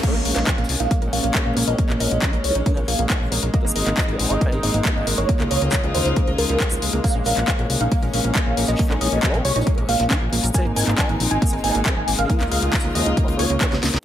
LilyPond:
<<
  \new Staff \with { instrumentName = "Supersaw synth" } { \time 4/4 \key bes \minor \tempo 4 = 137 f''8 f''8 f''8. f''8. f''8. f''8 ees''16~ | ees''8 ees''8. r16 des''8. r16 f''4~ f''16 r16 | ees''8 ees''8 ees''8. ees''8. ees''8. ees''8 des''16~ | des''8 des''8. r16 c''8. r16 bes'4~ bes'16 r16 |
f''8 f''8 f''8. f''8. f''8. f''8 ees''16~ | ees''8 ees''8. r16 des''8. r16 f''4~ f''16 r16 | aes''8 aes''8 aes''8. aes''8. aes''8. aes''8 f''16~ | f''8 f''8. r16 ees''8. r16 des''4~ des''16 r16 | }
  \new Staff \with { instrumentName = "String section" } { \time 4/4 \key bes \minor << { <bes des'>1~ | <bes des'>1 | <c' ees'>1 | <des ees' f'>1 |
des'1~ | des'1 | <c' ees'>1 | <des ees' f'>1 | } \\ { aes1~ | aes1~ | aes1 | bes1~ |
bes1~ | bes1 | aes1 | bes1 | } >> }
  \new Staff \with { instrumentName = "Synth arpeggio sound" } { \time 4/4 \key bes \minor bes16 bes16 bes'16 bes16 f16 bes16 r16 ees'16 bes16 bes'16 bes16 bes16 bes16 bes16 bes16 bes'16 | bes16 bes16 bes'16 bes16 f16 bes16 r16 ees'16 bes16 bes'16 bes16 bes16 r16 bes16 bes16 bes'16 | bes16 bes16 bes'16 bes16 f16 bes16 r16 ees'16 bes16 bes'16 bes16 bes16 r16 bes16 bes16 bes'16 | bes16 bes16 bes'16 bes16 f16 bes16 r16 ees'16 bes16 bes'16 f'16 f16 bes16 f16 aes16 bes16 |
bes16 bes16 bes'16 bes16 f16 bes16 r16 ees'16 bes16 bes'16 bes16 bes16 bes16 bes16 bes16 bes'16 | bes16 bes16 bes'16 bes16 f16 bes16 r16 ees'16 bes16 bes'16 bes16 bes16 bes16 bes16 bes16 bes'16 | bes16 bes16 bes'16 bes16 f16 bes16 r16 ees'16 bes16 bes'16 bes16 bes16 r16 bes16 bes16 bes'16 | bes16 bes16 bes'16 bes16 f16 bes16 r16 ees'16 bes16 bes'16 bes16 bes16 r16 bes16 bes16 bes'16 | }
  \new Staff \with { instrumentName = "Analog synth bass" } { \clef bass \time 4/4 \key bes \minor r16 bes,,16 bes,,16 bes,,16 r16 bes,,16 c,16 bes,,16 r16 bes,,16 bes,,16 bes,,16 r16 bes,,16 bes,,16 bes,,16 | r16 bes,,16 bes,,16 bes,,16 r16 bes,,16 c,16 bes,,16 r16 bes,,16 bes,,16 bes,,16 r16 bes,,16 bes,,16 bes,,16 | r16 aes,,16 aes,,16 aes,,16 r16 aes,,16 bes,,16 aes,,16 r16 aes,,16 aes,,16 aes,,16 r16 aes,,16 aes,,16 aes,,16 | r16 des,16 des,16 des,16 r16 des,16 ees,16 des,16 r16 des,16 des,16 des,16 r16 des,16 des,16 des,16 |
r16 bes,,16 bes,,16 bes,,16 r16 bes,,16 c,16 bes,,16 r16 bes,,16 bes,,16 bes,,16 r16 bes,,16 bes,,16 bes,,16 | r16 bes,,16 bes,,16 bes,,16 r16 bes,,16 c,16 bes,,16 r16 bes,,16 bes,,16 bes,,16 r16 bes,,16 bes,,16 bes,,16 | r16 aes,,16 aes,,16 aes,,16 r16 aes,,16 bes,,16 aes,,16 r16 aes,,16 aes,,16 aes,,16 r16 aes,,16 aes,,16 aes,,16 | r16 des,16 des,16 des,16 r16 des,16 ees,16 des,16 r16 des,16 des,16 des,16 r16 des,16 des,16 des,16 | }
  \new DrumStaff \with { instrumentName = "Drums" } \drummode { \time 4/4 <cymc hh bd>8 hho16 <hc hh>16 <hc hh bd>16 hh16 hho16 hh16 <hh bd>16 hh16 hho16 hh16 <hc hh bd>8 hho16 hh16 | <hh bd>16 hc16 hho16 hh16 <hc hh bd>16 hh16 hho16 hh16 <hh bd>16 hh16 hho16 hh16 <hc hh bd>8 hho16 hh16 | <hh bd>8 hho16 <hc hh>16 <hc hh bd>16 hh16 hho16 hh16 <hh bd>16 hh16 hho16 hh16 <hc hh bd>8 hho16 hh16 | <hh bd>16 <hc hh>16 hho16 hh16 <hc hh bd>16 hh16 hho16 hh16 <hh bd>16 hh16 hho16 hh16 <hc hh bd>16 hh16 hho16 hh16 |
<hh bd>8 hho16 <hc hh>16 <hc hh bd>16 hh16 hho16 hh16 <hh bd>16 hh16 hho16 hh16 <hc hh bd>8 hho16 hh16 | <hh bd>16 hc16 hho16 hh16 <hc hh bd>16 hh16 hho16 hh16 <hh bd>16 hh16 hho16 hh16 <hc hh bd>8 hho16 hh16 | <hh bd>8 hho16 <hc hh>16 <hc hh bd>16 hh16 hho16 hh16 <hh bd>16 hh16 hho16 hh16 <hc hh bd>8 hho16 hh16 | <hh bd>16 <hc hh>16 hho16 hh16 <hc hh bd>16 hh16 hho16 hh16 <hh bd>16 hh16 hho16 hh16 <hc hh bd>16 <hh sn>16 <hho sn>16 <hh sn>16 | }
>>